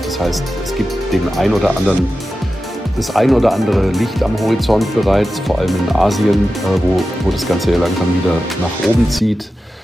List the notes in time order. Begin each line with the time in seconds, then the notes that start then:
Already playing: C2 C3 G3 A#3 D4 D#4
0.03 C4 A4, tambourine
0.14 A#4, tambourine
0.25 F1 F3 A#3 C4 F4 G4, tambourine
0.35 F4, mid tom, tambourine
0.46 C5, tambourine
0.57 F4, tambourine
0.68 G4 A#4, tambourine
0.79 F4, tambourine
0.90 F4, tambourine
1.01 A4, tambourine
1.12 F4, tambourine, reverse cymbal
1.22 F4, tambourine
1.33 F4 G4, mid tom, tambourine
1.44 tambourine
1.55 tambourine
1.66 mid tom, tambourine
1.77 tambourine
1.88 mid tom, tambourine
1.98 A3 A#3 F4 G4 A5, kick, snare, closed hi-hat, riser
2.09 G1 D4 D5, closed hi-hat, mid tom
2.20 G1 D4 D5, open hi-hat
2.31 G1 F4 A4 A5, closed hi-hat
2.42 D4 D5, kick, snare, closed hi-hat
2.53 G1 D4 D5, closed hi-hat
2.64 G1 F4 A4 A5, open hi-hat
2.75 G2 D4 D5, closed hi-hat
2.85 D4 D5, kick, snare, closed hi-hat
2.96 G1 F4 A4 A5, closed hi-hat
3.07 G1 D4 D5, open hi-hat
3.18 G1 D4 D5, closed hi-hat
3.29 A4 A5, kick, snare, closed hi-hat
3.40 G1 D4 D5, closed hi-hat
3.51 G1 D4 D5, open hi-hat
3.62 A1 D#4 G4 G5, closed hi-hat
3.72 D#3 A#3 D#4 F4 A#4, kick, snare, closed hi-hat
3.83 D#2 A#3 A#4, closed hi-hat, mid tom
3.94 D#2 F4 A4 A5, open hi-hat
4.05 D#2 A#3 A#4
4.16 G4 A#4 A#5, kick, snare, closed hi-hat
4.27 D#2 A#3 A#4, closed hi-hat
4.38 D#2 A#3 A#4, open hi-hat
4.48 D#1 G4 A#4 A#5, closed hi-hat
4.59 A#3 A#4, kick, snare, closed hi-hat
4.70 D#2 A#3 A#4, closed hi-hat
4.81 D#2 D#4 C5 C6, open hi-hat, mid tom
4.92 D#2, closed hi-hat
5.03 kick, snare, closed hi-hat
5.14 D#2, closed hi-hat, mid tom
5.25 D#2, open hi-hat
5.35 F2, closed hi-hat, mid tom
5.46 C3 G3 A#3 D4 G4 A#4 A#5, kick, snare, closed hi-hat
5.57 C2 C4 C5, closed hi-hat, mid tom
5.68 C2 C4 C5, snare, open hi-hat
5.79 C2 G4 A#4 A#5, closed hi-hat
5.90 C4 C5, kick, snare, closed hi-hat
6.01 C2 C4 C5, closed hi-hat
6.11 C2 G4 A#4 A#5, snare, open hi-hat
6.22 G1 C4 C5, closed hi-hat
6.33 G4 A#4 A#5, kick, snare, closed hi-hat
6.44 C2 C4 C5, closed hi-hat
6.55 C2 C4 C5, snare, open hi-hat
6.66 C2 G4 A#4 A#5, closed hi-hat
6.77 C4 C5, kick, snare, closed hi-hat
6.88 C2 C4 C5, closed hi-hat
6.99 C2 G4 A#4 A#5, snare, open hi-hat
7.09 D2 C4 C5, closed hi-hat
7.20 F3 C4 G4 A#4 A#5, kick, snare, closed hi-hat
7.31 C4 C5, snare, closed hi-hat, mid tom
7.42 F1 C4 C5, snare, open hi-hat
7.53 F1 G4 A#4 A#5, snare, closed hi-hat
7.64 G4 A#4 A#5, kick, snare, closed hi-hat
7.74 C4 C5, snare, closed hi-hat
7.85 F1 C4 C5, snare, open hi-hat
7.96 F2 G4 A#4 A#5, snare, closed hi-hat
8.07 reverse cymbal
8.51 clap
8.83 clap
8.94 A3 A#3 F4 G4 A4 A5, kick, closed hi-hat, crash, tambourine, impact
9.05 G1 D4 D5, closed hi-hat, mid tom, tambourine
9.16 G1 D4 D5, open hi-hat, tambourine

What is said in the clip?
Das heißt, es gibt den ein oder anderen, das ein oder andere Licht am Horizont bereits, vor allem in Asien, äh, wo, wo das Ganze ja langsam wieder nach oben zieht.